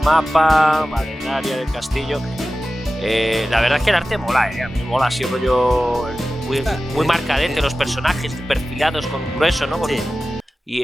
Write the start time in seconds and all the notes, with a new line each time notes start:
Already playing: D4 F#4
0.01 D2 D3 A3 D4 F#4, kick, closed hi-hat, tambourine
0.25 D2 D4 F#4, closed hi-hat, tambourine
0.49 D3 A3 D4 F#4, kick, snare, closed hi-hat, tambourine
0.72 D2 A3 D4 F#4, closed hi-hat, tambourine
0.96 D2 A3 D4 F#4, kick, closed hi-hat, tambourine
1.19 D2 D3 A3 D4 F#4, closed hi-hat, tambourine
1.43 D3 A3 D4 F#4, snare, closed hi-hat, tambourine
1.67 D2 D4 F#4, kick, closed hi-hat, tambourine
1.91 B1 B2 F#3 A3 B3, kick, closed hi-hat
2.14 B2 F#3 F#4, closed hi-hat
2.38 B1 B2 F#3 D4 F#4, snare, closed hi-hat, tambourine
2.53 A4
2.62 B2 F#3 F#4 B4, closed hi-hat
2.85 B1 B2 F#3 D4 D5, kick, closed hi-hat
3.09 B2 F#3 A3, closed hi-hat
3.33 B1 B2 F#3 B3 F#4, snare, closed hi-hat, tambourine
3.57 B2 F#3 B3 D4, kick, closed hi-hat
3.80 B1 B2 F#3 A3, kick, closed hi-hat
4.04 B1 B2 F#3 F#4, closed hi-hat
4.28 B1 B2 F#3 D4, snare, closed hi-hat, tambourine
4.52 F#1 B2 F#3 F#4, closed hi-hat
4.75 B1 B2 F#3 D4, kick, closed hi-hat
4.99 B1 B2 F#3 A3, closed hi-hat
5.23 F#2 B2 F#3 B3 F#4 C5, snare, closed hi-hat, tambourine
5.47 A1 B2 F#3 B3 D4, kick, closed hi-hat
5.71 E1 E2 B2 E3, kick, closed hi-hat
5.94 E2 B2 G4 A4, closed hi-hat
6.18 E1 E2 B2 D4 C5, snare, closed hi-hat, tambourine
6.31 A4
6.42 E2 B2 G4, closed hi-hat
6.65 E1 E2 B2 D4 G4, kick, closed hi-hat
6.90 E2 B2 B3, closed hi-hat
7.13 E1 E2 B2 E3 G4, snare, closed hi-hat, tambourine
7.36 E2 B2 E3 D4, kick, closed hi-hat
7.60 E1 E2 B2 E3, kick, closed hi-hat
7.83 E1 E2 B2 G4, closed hi-hat
8.07 E1 E2 B2 D4, kick, snare, closed hi-hat, tambourine
8.31 B1 E2 B2 G4, closed hi-hat
8.55 E1 E2 B2 D4, kick, closed hi-hat
8.78 E1 E2 B2 B3, closed hi-hat
9.02 B1 E2 B2 E3 G4 C5, snare
9.25 D2 E2 B2 E3 D4, mid tom
9.38 floor tom
9.49 E1 E3 A3 C4, kick, closed hi-hat
9.73 E3 A3 G4 A4, closed hi-hat
9.97 E1 E3 A3 C4 C5, snare, closed hi-hat, tambourine
10.09 A4
10.20 E3 A3 G4, closed hi-hat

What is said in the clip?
mapa, vale, el área del castillo. Eh, la verdad es que el arte mola, ¿eh? A mí me mola así rollo muy, muy eh, marcadete, eh, los personajes perfilados con grueso, ¿no? Con, sí. y,